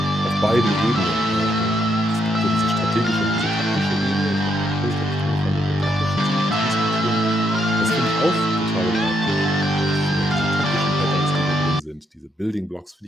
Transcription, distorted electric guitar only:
0, 0, Header, 1, 2, 480
1, 0, Start_track
1, 0, Tempo, 689655
1, 693, Time_signature, 4, 2, 24, 8
1, 8212, End_track
2, 0, Start_track
2, 0, Title_t, "Distorted electric guitar"
2, 0, Program_c, 0, 30
2, 0, Note_on_c, 0, 43, 94
2, 0, Note_on_c, 0, 50, 98
2, 0, Note_on_c, 0, 55, 101
2, 434, Note_off_c, 0, 43, 0
2, 436, Note_off_c, 0, 55, 0
2, 438, Note_off_c, 0, 50, 0
2, 444, Note_on_c, 0, 55, 75
2, 458, Note_on_c, 0, 50, 74
2, 464, Note_on_c, 0, 43, 60
2, 674, Note_off_c, 0, 55, 0
2, 681, Note_off_c, 0, 50, 0
2, 684, Note_off_c, 0, 43, 0
2, 690, Note_on_c, 0, 45, 89
2, 699, Note_on_c, 0, 52, 88
2, 707, Note_on_c, 0, 57, 99
2, 2358, Note_off_c, 0, 45, 0
2, 2359, Note_off_c, 0, 57, 0
2, 2363, Note_off_c, 0, 52, 0
2, 2367, Note_on_c, 0, 57, 79
2, 2379, Note_on_c, 0, 52, 77
2, 2385, Note_on_c, 0, 45, 70
2, 2597, Note_off_c, 0, 57, 0
2, 2603, Note_off_c, 0, 52, 0
2, 2605, Note_on_c, 0, 43, 92
2, 2606, Note_off_c, 0, 45, 0
2, 2613, Note_on_c, 0, 50, 89
2, 2619, Note_on_c, 0, 55, 92
2, 4276, Note_off_c, 0, 43, 0
2, 4280, Note_off_c, 0, 50, 0
2, 4283, Note_off_c, 0, 55, 0
2, 4296, Note_on_c, 0, 55, 86
2, 4302, Note_on_c, 0, 50, 76
2, 4313, Note_on_c, 0, 43, 64
2, 4521, Note_off_c, 0, 50, 0
2, 4521, Note_off_c, 0, 55, 0
2, 4524, Note_on_c, 0, 45, 83
2, 4530, Note_off_c, 0, 43, 0
2, 4531, Note_on_c, 0, 52, 101
2, 4541, Note_on_c, 0, 57, 104
2, 5474, Note_off_c, 0, 45, 0
2, 5478, Note_off_c, 0, 52, 0
2, 5483, Note_off_c, 0, 57, 0
2, 5489, Note_on_c, 0, 45, 69
2, 5497, Note_on_c, 0, 52, 72
2, 5504, Note_on_c, 0, 57, 72
2, 6436, Note_off_c, 0, 45, 0
2, 6440, Note_off_c, 0, 52, 0
2, 6443, Note_off_c, 0, 57, 0
2, 6451, Note_on_c, 0, 43, 83
2, 6460, Note_on_c, 0, 50, 102
2, 6467, Note_on_c, 0, 55, 113
2, 7392, Note_off_c, 0, 43, 0
2, 7401, Note_off_c, 0, 50, 0
2, 7401, Note_on_c, 0, 43, 73
2, 7405, Note_off_c, 0, 55, 0
2, 7409, Note_on_c, 0, 50, 85
2, 7416, Note_on_c, 0, 55, 82
2, 8212, Note_off_c, 0, 43, 0
2, 8212, Note_off_c, 0, 50, 0
2, 8212, Note_off_c, 0, 55, 0
2, 8212, End_track
0, 0, End_of_file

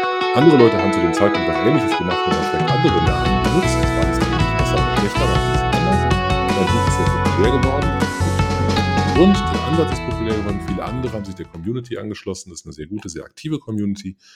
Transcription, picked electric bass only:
0, 0, Header, 1, 2, 480
1, 0, Start_track
1, 0, Key_signature, 4, "major"
1, 0, Tempo, 380469
1, 44, Time_signature, 4, 2, 24, 8
1, 16319, End_track
2, 0, Start_track
2, 0, Title_t, "Picked electric bass"
2, 0, Program_c, 0, 34
2, 3874, Note_on_c, 0, 35, 104
2, 4445, Note_off_c, 0, 35, 0
2, 4589, Note_on_c, 0, 35, 95
2, 4789, Note_off_c, 0, 35, 0
2, 4834, Note_on_c, 0, 35, 106
2, 5031, Note_off_c, 0, 35, 0
2, 5077, Note_on_c, 0, 35, 105
2, 5273, Note_off_c, 0, 35, 0
2, 5313, Note_on_c, 0, 35, 117
2, 5511, Note_off_c, 0, 35, 0
2, 5554, Note_on_c, 0, 33, 89
2, 5751, Note_off_c, 0, 33, 0
2, 5789, Note_on_c, 0, 35, 100
2, 6361, Note_off_c, 0, 35, 0
2, 6515, Note_on_c, 0, 35, 102
2, 6711, Note_off_c, 0, 35, 0
2, 6751, Note_on_c, 0, 35, 115
2, 6949, Note_off_c, 0, 35, 0
2, 6994, Note_on_c, 0, 35, 102
2, 7190, Note_off_c, 0, 35, 0
2, 7233, Note_on_c, 0, 35, 103
2, 7430, Note_off_c, 0, 35, 0
2, 7477, Note_on_c, 0, 28, 102
2, 7711, Note_off_c, 0, 28, 0
2, 7711, Note_on_c, 0, 30, 99
2, 8281, Note_off_c, 0, 30, 0
2, 8438, Note_on_c, 0, 30, 110
2, 8632, Note_off_c, 0, 30, 0
2, 8670, Note_on_c, 0, 30, 115
2, 8867, Note_off_c, 0, 30, 0
2, 8914, Note_on_c, 0, 30, 112
2, 9109, Note_off_c, 0, 30, 0
2, 9147, Note_on_c, 0, 30, 106
2, 9344, Note_off_c, 0, 30, 0
2, 9392, Note_on_c, 0, 28, 87
2, 9587, Note_off_c, 0, 28, 0
2, 9626, Note_on_c, 0, 30, 97
2, 10197, Note_off_c, 0, 30, 0
2, 10341, Note_on_c, 0, 30, 100
2, 10541, Note_off_c, 0, 30, 0
2, 10584, Note_on_c, 0, 30, 95
2, 10782, Note_off_c, 0, 30, 0
2, 10831, Note_on_c, 0, 30, 115
2, 11026, Note_off_c, 0, 30, 0
2, 11069, Note_on_c, 0, 30, 117
2, 11265, Note_off_c, 0, 30, 0
2, 11311, Note_on_c, 0, 30, 90
2, 11506, Note_off_c, 0, 30, 0
2, 11548, Note_on_c, 0, 40, 86
2, 11745, Note_off_c, 0, 40, 0
2, 11907, Note_on_c, 0, 40, 89
2, 12006, Note_off_c, 0, 40, 0
2, 12033, Note_on_c, 0, 40, 86
2, 12228, Note_off_c, 0, 40, 0
2, 12272, Note_on_c, 0, 42, 74
2, 12468, Note_off_c, 0, 42, 0
2, 12511, Note_on_c, 0, 40, 82
2, 12708, Note_off_c, 0, 40, 0
2, 12755, Note_on_c, 0, 40, 98
2, 12951, Note_off_c, 0, 40, 0
2, 12995, Note_on_c, 0, 40, 97
2, 13191, Note_off_c, 0, 40, 0
2, 13236, Note_on_c, 0, 40, 85
2, 13432, Note_off_c, 0, 40, 0
2, 13476, Note_on_c, 0, 40, 78
2, 13672, Note_off_c, 0, 40, 0
2, 13838, Note_on_c, 0, 40, 82
2, 13936, Note_off_c, 0, 40, 0
2, 13959, Note_on_c, 0, 40, 79
2, 14156, Note_off_c, 0, 40, 0
2, 14198, Note_on_c, 0, 42, 66
2, 14395, Note_off_c, 0, 42, 0
2, 14438, Note_on_c, 0, 40, 84
2, 14636, Note_off_c, 0, 40, 0
2, 14683, Note_on_c, 0, 40, 81
2, 14880, Note_off_c, 0, 40, 0
2, 14930, Note_on_c, 0, 40, 79
2, 15124, Note_off_c, 0, 40, 0
2, 15165, Note_on_c, 0, 40, 76
2, 15362, Note_off_c, 0, 40, 0
2, 16319, End_track
0, 0, End_of_file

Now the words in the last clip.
Andere Leute haben zu dem Zeitpunkt was Ähnliches gemacht und haben vielleicht andere Namen benutzt. Das war deswegen nicht besser oder schlechter, war halt ein bisschen anders. Sein Buch ist sehr populär geworden, mit, mit gutem Grund. Der Ansatz ist populär geworden. Viele andere haben sich der Community angeschlossen. Das ist eine sehr gute, sehr aktive Community.